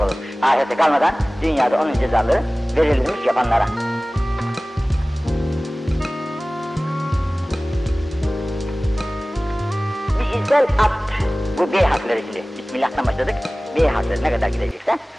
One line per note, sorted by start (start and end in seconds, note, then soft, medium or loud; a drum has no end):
0.00 1.52 G#3 medium
0.00 1.53 D#4 medium
0.00 1.54 G4 medium
0.00 1.55 A#4 medium
0.00 1.55 C5 medium
0.09 cross-stick loud
0.09 closed hi-hat medium
0.32 closed hi-hat soft
0.47 closed hi-hat soft
0.71 closed hi-hat soft
0.83 closed hi-hat medium
1.06 muted fingered electric bass stroke soft
1.06 closed hi-hat soft
1.20 1.51 G1 medium
1.20 kick medium
1.20 closed hi-hat medium
1.44 closed hi-hat soft
1.57 1.94 G#3 soft
1.57 1.95 D#4 soft
1.57 1.95 G4 soft
1.57 1.95 A#4 soft
1.57 1.96 D#5 medium
1.57 cross-stick medium
1.57 closed hi-hat medium
1.82 closed hi-hat soft
1.93 3.05 A#1 medium
1.93 4.86 A#3 medium
1.93 4.86 F4 medium
1.93 4.87 G5 medium
1.93 kick medium
1.93 closed hi-hat medium
1.97 4.88 C5 medium
1.97 4.89 C#5 medium
1.97 cross-stick soft
2.19 closed hi-hat soft
2.32 closed hi-hat medium
2.56 closed hi-hat soft
2.69 closed hi-hat medium
2.92 kick medium
2.92 closed hi-hat soft
3.06 3.43 G4 medium
3.06 cross-stick medium
3.06 closed hi-hat medium
3.29 closed hi-hat soft
3.42 3.69 A#1 medium
3.42 3.76 G#4 medium
3.42 closed hi-hat medium
3.67 3.97 A#2 medium
3.67 closed hi-hat soft
3.77 4.12 A#4 loud
3.77 closed hi-hat medium
4.03 closed hi-hat soft
4.13 4.36 A#1 medium
4.13 4.85 G4 medium
4.13 kick medium
4.13 closed hi-hat medium
4.40 4.51 A#2 medium
4.40 closed hi-hat soft
4.54 cross-stick medium
4.54 closed hi-hat medium
4.77 4.91 C2 medium
4.77 kick medium
4.77 closed hi-hat soft
4.90 5.21 D2 medium
4.90 kick medium
4.90 cross-stick soft
4.90 closed hi-hat medium
5.16 closed hi-hat soft
5.24 7.44 D#3 medium
5.24 7.44 A#3 medium
5.24 7.45 C#4 medium
5.24 7.46 F4 medium
5.24 kick medium
5.28 5.58 D#2 medium
5.28 7.46 G4 medium
5.28 7.47 C5 medium
5.28 closed hi-hat medium
5.52 closed hi-hat soft
5.65 closed hi-hat medium
5.88 5.99 D#2 medium
5.88 kick medium
5.88 cross-stick soft
5.88 closed hi-hat soft
6.00 6.41 D#4 medium
6.00 closed hi-hat medium
6.05 cross-stick loud
6.26 closed hi-hat soft
6.39 6.76 F4 medium
6.39 closed hi-hat medium
6.63 closed hi-hat soft
6.76 7.06 D#3 medium
6.76 7.46 C#4 medium
6.76 closed hi-hat medium
7.00 closed hi-hat soft
7.12 7.43 F2 medium
7.12 kick medium
7.12 closed hi-hat soft
7.38 closed hi-hat soft
7.48 7.70 D#2 medium
7.48 8.23 D#3 medium
7.48 8.22 D#4 soft
7.48 8.24 F4 soft
7.48 8.23 G4 soft
7.48 8.25 C#5 medium
7.48 closed hi-hat medium
7.53 cross-stick medium
7.73 kick medium
7.73 closed hi-hat soft
7.86 8.06 D#2 medium
7.86 kick medium
7.86 cross-stick soft
7.86 closed hi-hat medium
8.11 8.24 C#2 medium
8.11 closed hi-hat soft
8.21 9.18 G#1 medium
8.21 11.15 G#3 medium
8.21 11.16 D#4 medium
8.21 11.16 G4 medium
8.21 kick medium
8.21 closed hi-hat medium
8.26 11.17 A#4 medium
8.26 11.18 C5 medium
8.48 closed hi-hat soft
8.60 closed hi-hat medium
8.84 kick medium
8.84 closed hi-hat soft
8.97 9.36 D#4 medium
8.97 cross-stick medium
8.97 closed hi-hat medium
9.21 closed hi-hat soft
9.34 9.55 G#1 medium
9.34 9.73 F4 medium
9.34 closed hi-hat medium
9.59 9.90 G#2 medium
9.59 closed hi-hat soft
9.71 10.12 G4 loud
9.71 closed hi-hat medium
9.95 closed hi-hat soft
10.08 10.28 G#1 medium
10.08 10.84 D#4 medium
10.08 kick medium
10.08 closed hi-hat soft
10.33 10.45 G#2 medium
10.33 closed hi-hat soft
10.45 cross-stick medium
10.45 closed hi-hat medium
10.69 10.83 G#1 medium
10.69 kick medium
10.69 closed hi-hat soft
10.82 11.21 G1 medium
10.82 kick medium
10.82 cross-stick soft
10.82 closed hi-hat medium
11.08 closed hi-hat soft
11.18 11.51 G#1 medium
11.18 13.74 G#3 medium
11.18 13.75 D#4 medium
11.18 13.76 G4 medium
11.18 kick medium
11.18 closed hi-hat medium
11.22 12.66 A#4 medium
11.22 12.68 C5 medium
11.45 closed hi-hat soft
11.58 closed hi-hat medium
11.80 11.92 G1 medium
11.80 kick medium
11.80 closed hi-hat soft
11.94 cross-stick medium
11.94 closed hi-hat medium
12.18 closed hi-hat soft
12.33 closed hi-hat medium
12.56 closed hi-hat soft
12.69 12.91 C5 medium
12.69 closed hi-hat medium
12.91 13.05 D#5 medium
12.91 muted fingered electric bass stroke soft
12.91 closed hi-hat soft
13.05 13.36 G1 medium
13.05 13.29 G5 medium
13.05 kick medium
13.05 closed hi-hat medium
13.29 13.43 F5 medium
13.29 closed hi-hat soft
13.42 13.65 D#5 medium
13.42 cross-stick medium
13.42 closed hi-hat medium
13.66 14.02 A#4 medium
13.66 closed hi-hat soft
13.77 14.71 A#1 medium
13.77 14.71 A#3 medium
13.77 14.71 F4 medium
13.77 14.71 G4 medium
13.77 kick loud
13.77 closed hi-hat medium
13.81 14.71 C5 medium
13.81 14.71 C#5 medium
13.81 cross-stick soft
14.03 closed hi-hat soft
14.16 closed hi-hat medium
14.41 closed hi-hat soft
14.53 closed hi-hat medium